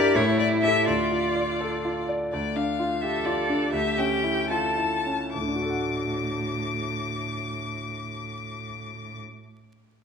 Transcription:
Already playing: grand piano G2 E4 G4 A#4, cello G4, violin D5
0.15 grand piano A2, cello E4, violin C#5
0.39 grand piano E4, violin D5
0.62 grand piano G4 A4, violin E5
0.86 grand piano D2, cello F4, violin D5
1.11 grand piano F4
1.35 grand piano D5
1.61 grand piano A4
1.85 grand piano F4
2.09 grand piano D5
2.33 grand piano D2, violin D5
2.56 grand piano D4, violin F5
2.79 grand piano F4
3.01 grand piano G4, cello A4, violin E5
3.25 grand piano F4, violin D5
3.49 grand piano D4
3.72 grand piano D2, cello G4, violin E5
3.98 grand piano C#4, violin G5
4.24 grand piano E4
4.50 grand piano F4, cello A4, violin A5
4.77 grand piano E4
5.06 grand piano C#4
5.34 grand piano D2, cello A2, violin D6
5.41 grand piano D3
5.48 grand piano D4
5.55 grand piano F#4
5.62 grand piano A4
5.70 grand piano F#5

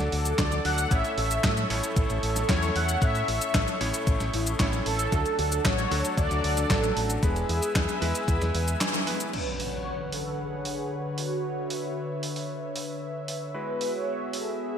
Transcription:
Already playing: electric grand piano F#3 A3 D4 A4, analog synth pad A4 D5 F#5 D6
0.12 fingered electric bass D2, analog polysynth A4, open hi-hat
0.25 closed hi-hat, cabasa
0.38 fingered electric bass D2, analog polysynth D5, kick, snare, clap, closed hi-hat, cabasa
0.52 closed hi-hat, cabasa
0.65 fingered electric bass D2, electric grand piano F#3 A3 D4 A4, analog polysynth F#5, open hi-hat
0.78 closed hi-hat, cabasa
0.91 fingered electric bass A1, electric grand piano A2 A3 C#4 E4 C#5, analog synth pad C#5 E5 C#6, analog polysynth E5, kick, closed hi-hat, cabasa
1.05 closed hi-hat, cabasa
1.17 fingered electric bass A1, analog polysynth E5, open hi-hat
1.31 closed hi-hat, cabasa
1.44 fingered electric bass A2, kick, snare, clap, closed hi-hat, cabasa
1.57 closed hi-hat, cabasa
1.70 fingered electric bass A1, electric grand piano A2 A3 C#4 E4 C#5, open hi-hat
1.84 closed hi-hat, cabasa
1.97 fingered electric bass A1, kick, closed hi-hat, cabasa
2.10 fingered electric bass A1, closed hi-hat, cabasa
2.23 fingered electric bass A1, analog polysynth A4, open hi-hat
2.36 snare, closed hi-hat, cabasa
2.49 fingered electric bass E2, electric grand piano A2 A3 C#4 E4 C#5, analog polysynth C#5, kick, snare, clap, closed hi-hat, cabasa
2.63 closed hi-hat, cabasa
2.75 fingered electric bass E2, analog polysynth F#5, open hi-hat
2.89 closed hi-hat, cabasa
3.02 electric grand piano A2 A3 C#4 E4 C#5, fingered electric bass A2, analog polysynth E5, kick, closed hi-hat, cabasa
3.15 closed hi-hat, cabasa
3.28 fingered electric bass A1, analog polysynth E5, open hi-hat
3.42 closed hi-hat, cabasa
3.54 fingered electric bass A1, kick, snare, clap, closed hi-hat, cabasa
3.68 closed hi-hat, cabasa
3.81 fingered electric bass A1, electric grand piano A2 A3 C#4 E4 C#5, open hi-hat
3.94 closed hi-hat, cabasa
4.07 fingered electric bass A1, kick, closed hi-hat, cabasa
4.20 fingered electric bass A1, snare, closed hi-hat, cabasa
4.34 fingered electric bass A1, analog polysynth E4, open hi-hat
4.47 closed hi-hat, cabasa
4.60 fingered electric bass A1, electric grand piano A2 A3 C#4 E4 C#5, kick, snare, clap, closed hi-hat, cabasa
4.73 closed hi-hat, cabasa
4.86 fingered electric bass A1, analog polysynth A4, open hi-hat
4.99 closed hi-hat, cabasa
5.12 fingered electric bass D2, electric grand piano F#3 A3 D4 A4, analog synth pad D4 A4 F#5 A5, kick, closed hi-hat, cabasa
5.26 closed hi-hat, cabasa
5.39 fingered electric bass D2, open hi-hat
5.52 closed hi-hat, cabasa
5.65 fingered electric bass A1, analog polysynth C#5, kick, snare, clap, closed hi-hat, cabasa
5.78 closed hi-hat, cabasa
5.91 fingered electric bass D2, electric grand piano F#3 A3 D4 A4, open hi-hat
6.05 closed hi-hat, cabasa
6.18 fingered electric bass D2, analog polysynth D5, kick, closed hi-hat, cabasa
6.31 fingered electric bass D2, closed hi-hat, cabasa
6.44 fingered electric bass D2, analog polysynth D5, open hi-hat
6.57 snare, closed hi-hat, cabasa
6.70 fingered electric bass A1, electric grand piano F#3 A3 D4 A4, analog polysynth A4, kick, snare, clap, closed hi-hat, cabasa
6.84 closed hi-hat, cabasa
6.96 fingered electric bass A1, open hi-hat
7.10 closed hi-hat, cabasa
7.23 fingered electric bass E1, electric grand piano G#3 B3 E4 B4, analog polysynth G#4, analog synth pad B4 E5 G#5 E6, kick, closed hi-hat, cabasa
7.36 closed hi-hat, cabasa
7.49 fingered electric bass E2, open hi-hat
7.63 closed hi-hat, cabasa
7.75 fingered electric bass E2, kick, snare, clap, closed hi-hat, cabasa
7.89 closed hi-hat, cabasa
8.02 fingered electric bass E2, electric grand piano G#3 B3 E4 B4, open hi-hat
8.15 closed hi-hat, cabasa
8.28 fingered electric bass E2, kick, closed hi-hat, cabasa
8.41 fingered electric bass E2, snare, closed hi-hat, cabasa
8.54 fingered electric bass E2, open hi-hat
8.68 closed hi-hat, cabasa
8.81 snare, clap, closed hi-hat, cabasa
8.94 closed hi-hat, cabasa
9.07 electric grand piano G#3 B3 E4 B4, open hi-hat
9.20 closed hi-hat, cabasa
9.33 electric grand piano B2 F#3 C#4 D4 B4, analog synth pad D3 B4 C#5 F#5, analog polysynth B4, crash, impact
9.60 open hi-hat
9.73 analog polysynth C#5
10.12 analog polysynth A4, open hi-hat
10.39 analog polysynth G#4
10.65 open hi-hat
11.18 analog polysynth F#4, open hi-hat
11.44 analog synth pad E5
11.70 open hi-hat
12.23 open hi-hat
12.36 open hi-hat
12.76 open hi-hat
13.28 open hi-hat
13.54 electric grand piano G#3 E4 F#4 B4, analog synth pad B3 F#4 G#4, analog polysynth B4
13.81 open hi-hat
13.94 analog polysynth C#5
14.33 analog polysynth A4, open hi-hat
14.60 analog polysynth G#4

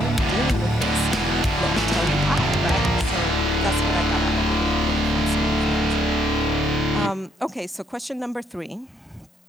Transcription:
Already playing: picked electric bass D1, distorted electric guitar D2 A2, string section D3 D4 E4 A4
0.18 picked electric bass D1, distorted electric guitar D2 A2 D3, kick, ride
0.49 picked electric bass D1, distorted electric guitar D2 A2, kick, ride
0.80 picked electric bass D1, distorted electric guitar D2 A2 D3, ride
1.12 picked electric bass E1, distorted electric guitar E2 B2 E3, snare, ride
1.42 picked electric bass D1, distorted electric guitar D2 A2 D3, kick, ride
1.74 picked electric bass A1, distorted electric guitar A2 E3 A3, snare
1.92 snare
2.05 picked electric bass G1, distorted electric guitar G2 D3 G3, high tom
2.23 high tom
2.37 picked electric bass F1, distorted electric guitar F2 C3 F3, mid tom
2.54 mid tom
2.69 picked electric bass A#1, distorted electric guitar A#2 F3 A#3, floor tom
2.85 floor tom
3.00 picked electric bass D1, distorted electric guitar D2 A2, string section D3 A3 E4 F4, kick, splash
3.04 distorted electric guitar D3

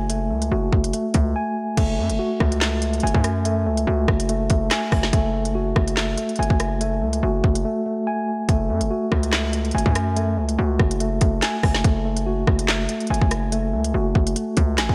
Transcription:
Already playing: 808-style bass F#1, tine electric piano G#5
0.10 tine electric piano A3, closed hi-hat
0.31 808-style bass C#2, tine electric piano A3
0.42 closed hi-hat
0.52 808-style bass F#1, tine electric piano F#4
0.72 808-style bass F#1, kick
0.84 closed hi-hat
0.93 tine electric piano A3, closed hi-hat
1.14 808-style bass C#2, tine electric piano A3, kick, closed hi-hat
1.36 tine electric piano G#5
1.77 808-style bass F#1, tine electric piano A3, kick, closed hi-hat, crash
1.98 808-style bass F#2, tine electric piano A3
2.09 808-style bass F#1, closed hi-hat
2.19 tine electric piano F#4
2.40 808-style bass C#2, kick, cross-stick
2.52 closed hi-hat
2.61 tine electric piano A3, snare, clap
2.82 tine electric piano A3, closed hi-hat
2.93 closed hi-hat
3.00 808-style bass F#1, tine electric piano G#5, closed hi-hat
3.07 closed hi-hat
3.14 808-style bass F#2, kick
3.24 cross-stick, closed hi-hat
3.45 tine electric piano A3, closed hi-hat
3.66 808-style bass C#2, tine electric piano A3
3.77 closed hi-hat
3.87 808-style bass C#2, tine electric piano F#4
4.08 808-style bass F#1, kick, cross-stick
4.20 closed hi-hat
4.29 tine electric piano A3, closed hi-hat
4.50 808-style bass F#1, tine electric piano A3, kick, closed hi-hat
4.71 tine electric piano G#5, snare, clap, closed hi-hat
4.92 808-style bass F#1, kick, cross-stick, open hi-hat
5.03 snare
5.13 808-style bass F#1, tine electric piano A3, kick, closed hi-hat
5.34 tine electric piano A3
5.45 closed hi-hat
5.55 tine electric piano F#4
5.76 808-style bass F#1, kick, cross-stick
5.88 closed hi-hat
5.97 tine electric piano A3, snare, clap
6.18 tine electric piano A3, closed hi-hat
6.29 closed hi-hat
6.36 808-style bass F#1, tine electric piano G#5, closed hi-hat
6.43 closed hi-hat
6.50 808-style bass F#1, kick
6.60 cross-stick, closed hi-hat
6.81 tine electric piano A3, closed hi-hat
7.02 808-style bass C#2, tine electric piano A3
7.13 closed hi-hat
7.23 808-style bass F#1, tine electric piano F#4
7.44 808-style bass F#1, kick
7.55 closed hi-hat
7.65 tine electric piano A3
7.86 tine electric piano A3
8.07 tine electric piano G#5
8.49 808-style bass F#1, tine electric piano A3, kick, closed hi-hat
8.70 808-style bass F#2, tine electric piano A3
8.81 808-style bass F#1, closed hi-hat
8.90 tine electric piano F#4
9.12 808-style bass C#2, kick, cross-stick
9.23 closed hi-hat
9.33 tine electric piano A3, snare, clap
9.53 tine electric piano A3, closed hi-hat
9.65 closed hi-hat
9.71 808-style bass F#1, tine electric piano G#5, closed hi-hat
9.78 closed hi-hat
9.86 808-style bass F#2, kick
9.95 cross-stick, closed hi-hat
10.17 tine electric piano A3, closed hi-hat
10.37 808-style bass C#2, tine electric piano A3
10.49 closed hi-hat
10.58 808-style bass C#2, tine electric piano F#4
10.79 808-style bass F#1, kick, cross-stick
10.91 closed hi-hat
11.00 tine electric piano A3, closed hi-hat
11.21 808-style bass F#1, tine electric piano A3, kick, closed hi-hat
11.42 tine electric piano G#5, snare, clap, closed hi-hat
11.63 808-style bass F#1, kick, cross-stick, open hi-hat
11.75 snare
11.84 808-style bass F#1, tine electric piano A3, kick, closed hi-hat
12.05 tine electric piano A3
12.17 closed hi-hat
12.26 tine electric piano F#4
12.47 808-style bass F#1, kick, cross-stick
12.59 closed hi-hat
12.68 tine electric piano A3, snare, clap
12.89 tine electric piano A3, closed hi-hat
13.00 closed hi-hat
13.07 808-style bass F#1, tine electric piano G#5, closed hi-hat
13.14 closed hi-hat
13.21 808-style bass F#1, kick
13.31 cross-stick, closed hi-hat
13.52 tine electric piano A3, closed hi-hat
13.73 808-style bass C#2, tine electric piano A3
13.84 closed hi-hat
13.94 808-style bass F#1, tine electric piano F#4
14.15 808-style bass F#1, kick
14.27 closed hi-hat
14.36 tine electric piano A3, closed hi-hat
14.57 808-style bass C#2, tine electric piano A3, kick, closed hi-hat
14.78 808-style bass A1, tine electric piano G#5, snare, clap, closed hi-hat
14.89 808-style bass F#1, kick

